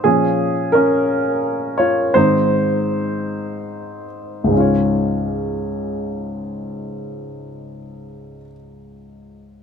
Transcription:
X:1
M:6/8
L:1/8
Q:3/8=47
K:Db
V:1 name="Grand piano"
A2 [DB]2 z [Fd] | [Ec]4- [Ec] z | z6 | z6 |]
V:2 name="Grand piano" clef=bass
[B,,F,D] z4 z | [A,,E,C] z4 z | [D,,A,,A,DFd]6- | [D,,A,,A,DFd]6 |]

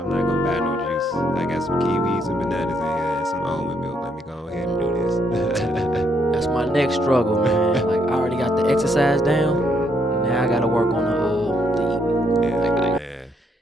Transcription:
X:1
M:4/4
L:1/8
Q:1/4=112
K:Bbm
V:1 name="Cornet"
F3 c B2 =A2 | B6- B z | d4 g4 | e2 e2 e2 e2 |
d4 f4 | f z f2 f2 f2 |]
V:2 name="Trumpet"
z2 D2 D2 E2 | z2 D2 z2 D2 | B4 B4 | =A2 A2 A2 A2 |
B4 =A4 | B z B2 B2 B2 |]
V:3 name="French horn"
z2 B,2 B,2 C2 | z2 B,2 z2 B,2 | F A B F G2 A G | F2 E F =A F A2 |
B A B A =A2 F A | B A G F E D B G |]
V:4 name="Trombone"
B,3 z D E F2 | D6- D z | F,3 C B,3 E | D2 C2 =A,2 A,2 |
F,3 D C3 F | E z D2 B,2 D2 |]
V:5 name="Bass trombone" clef=bass
G,,,2 z2 F,,,2 F,,,2 | B,,,2 z2 F,,,2 z2 | B,,,4 E,,4 | F,,8 |
B,,,4 C,,4 | B,,,8 |]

